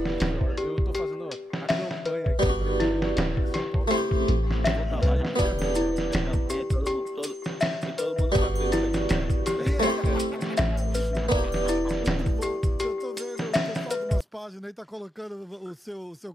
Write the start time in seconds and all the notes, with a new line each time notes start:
Already playing: E1 B3 D4 E4 G4
0.05 snare
0.20 D1, snare, closed hi-hat
0.41 kick
0.57 G4, closed hi-hat
0.78 kick
0.95 G4, closed hi-hat
1.31 closed hi-hat
1.53 snare
1.69 E5, snare, open hi-hat
1.91 snare
2.05 B4, closed hi-hat
2.26 kick
2.39 G3 B3, kick, closed hi-hat
2.43 G1 D4
2.49 F#4
2.80 E4, snare, closed hi-hat
3.02 snare
3.17 D1, snare, closed hi-hat
3.37 kick
3.54 G4, snare, closed hi-hat
3.74 kick
3.88 A3 C4 G4, closed hi-hat
3.94 E4 G4
4.11 kick
4.28 A1, closed hi-hat
4.51 snare
4.64 E5, snare, closed hi-hat
5.02 C2 B4, closed hi-hat
5.25 snare
5.36 B3 D4, kick, closed hi-hat, maracas
5.40 E1 E4
5.45 G4
5.59 snare, triangle
5.75 E4, closed hi-hat, maracas
5.96 snare, maracas
6.12 D1, snare, closed hi-hat, maracas
6.33 kick, maracas
6.50 G4, closed hi-hat, maracas
6.70 kick, maracas
6.86 G4, closed hi-hat, maracas
7.07 maracas
7.23 closed hi-hat, triangle, maracas
7.44 snare, maracas
7.60 E5, snare, open hi-hat, maracas
7.81 snare, maracas
7.98 B4, closed hi-hat, maracas
8.18 kick, maracas
8.32 G1 G3 B3, kick, closed hi-hat, maracas
8.38 D4 F#4
8.55 triangle
8.72 E4, snare, closed hi-hat, maracas
8.93 snare, maracas
9.09 D1, snare, closed hi-hat, maracas
9.30 kick, maracas
9.46 G4, snare, closed hi-hat, maracas
9.67 kick, maracas
9.80 A3 C4, closed hi-hat, maracas
9.84 E4 G4
9.89 G4
10.04 kick, maracas
10.20 closed hi-hat, maracas
10.41 snare, maracas
10.57 A1 E5, snare, closed hi-hat, maracas
10.77 triangle, maracas
10.95 B4, closed hi-hat, maracas
11.15 snare, maracas
11.29 E1 B3 D4, kick, closed hi-hat, maracas
11.35 E4 G4
11.52 snare, triangle
11.68 E4, closed hi-hat, maracas
11.89 snare, maracas
12.05 D1, snare, closed hi-hat, maracas
12.26 kick, maracas
12.42 G4, closed hi-hat, maracas
12.63 kick, maracas
12.79 G4, closed hi-hat, maracas
13.00 maracas
13.17 closed hi-hat, triangle, maracas
13.37 snare, maracas
13.53 E5, snare, open hi-hat, maracas
13.75 snare, maracas
13.91 B4, closed hi-hat, maracas
14.11 kick, maracas